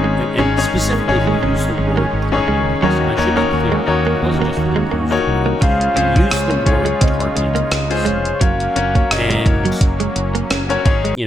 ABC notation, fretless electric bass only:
X:1
M:4/4
L:1/8
Q:"Swing 16ths" 1/4=86
K:Gblyd
V:1 name="Fretless electric bass" clef=bass
A,,, A,,, A,,, A,,, A,,, A,,, A,,, D,, | E,, E,, E,, E,, E,, E,, E,, C,, | D,, D,, D,, D,, D,, D,, D,, F,,, | G,,, G,,, G,,, G,,, G,,, G,,, G,,, A,,, |]